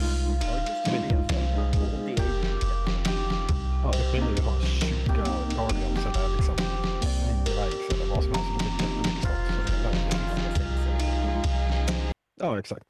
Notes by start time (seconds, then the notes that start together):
Already playing: C2 G#3 F4 G#4
0.00 D#4 F4
0.41 D#1 D#4, ride
0.66 ride
0.84 G#3 D#4, snare, ride
0.89 F4
1.10 kick
1.29 C2 C5, snare, ride
1.53 G#3 D#4
1.58 G#4
1.73 A#1, kick, ride
2.17 F1 G4 A#4, kick, ride
2.43 snare
2.61 F1, ride
2.87 snare
3.05 D#4 G4, snare, ride
3.30 snare
3.49 C2, kick, ride
3.93 C5, ride
4.17 A#3 C4
4.22 D#4
4.37 C2, ride
4.63 snare
4.81 A#4, snare, ride
5.05 A#3 C4 G4, kick
5.10 G4
5.24 A#3 C4, ride
5.29 D#4
5.50 ride
5.67 F1 A#3 C4 D#4, ride
5.73 D#4
5.96 G4, snare
6.14 F1, ride
6.39 kick
6.58 G4 C5, snare, ride
6.84 snare
7.01 C2 A#3 C4, open hi-hat
7.06 D5
7.46 F1 A#4, ride
7.71 ride
7.90 F1 G4, snare, ride
8.14 A#3 C4, kick
8.19 G4
8.34 A#5, snare, ride
8.59 snare, ride
8.78 A#3 C4 G4, snare, ride
8.83 D#4
9.04 snare, ride
9.22 F1 F3 D#4 F4 G#4 C5, kick, ride
9.49 snare
9.67 F1, ride
9.93 snare
10.11 F4 G#4, snare, ride, maracas
10.37 snare
10.55 C2, kick, ride
10.99 D#4, ride
11.24 G#3 D#4
11.28 F4
11.44 C2, ride
11.70 snare
11.88 C5, snare, ride, maracas